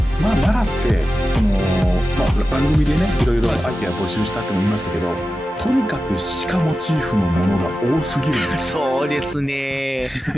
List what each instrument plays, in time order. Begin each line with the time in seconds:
Already playing: analog synth bass F1, string section F3 F4 G4 C5, supersaw synth C4 F4 G4
0.09 closed hi-hat
0.20 open hi-hat
0.32 analog synth bass F1, supersaw synth C4 F4 G4, closed hi-hat
0.44 kick, clap, closed hi-hat
0.55 closed hi-hat
0.66 analog synth bass F1, supersaw synth C4 F4 A4, open hi-hat
0.78 closed hi-hat
0.90 kick, closed hi-hat
1.01 analog synth bass F1, supersaw synth C4 F4 G4, closed hi-hat
1.13 open hi-hat
1.24 analog synth bass F1, supersaw synth C4 F4 G4, closed hi-hat
1.36 kick, clap, closed hi-hat
1.47 closed hi-hat
1.59 analog synth bass F1, supersaw synth C4 F4 G4, open hi-hat
1.70 closed hi-hat
1.82 analog synth bass F1, supersaw synth C4 F4 G4, kick, closed hi-hat
1.94 closed hi-hat
2.05 open hi-hat
2.17 analog synth bass F1, supersaw synth C4 F4 G4, closed hi-hat
2.28 kick, clap, closed hi-hat
2.40 closed hi-hat
2.51 analog synth bass F1, supersaw synth C4 F4 A4, open hi-hat
2.63 closed hi-hat
2.74 kick, snare, closed hi-hat
2.86 analog synth bass F1, supersaw synth C4 F4 G4, snare, closed hi-hat
2.97 snare, open hi-hat
3.09 analog synth bass F1, supersaw synth C4 F4 G4, snare, closed hi-hat
3.20 kick, snare, clap, closed hi-hat
3.32 closed hi-hat
3.43 analog synth bass F2, supersaw synth C4 F4 G4, snare, open hi-hat
3.55 snare, closed hi-hat
3.65 string section F2 F3 C4 A4, felt piano F3 A3 C4 A4, supersaw synth F4 A4 C5, crash, downlifter
7.35 felt piano F3 A3 C4 A4, supersaw synth F4 A4 C5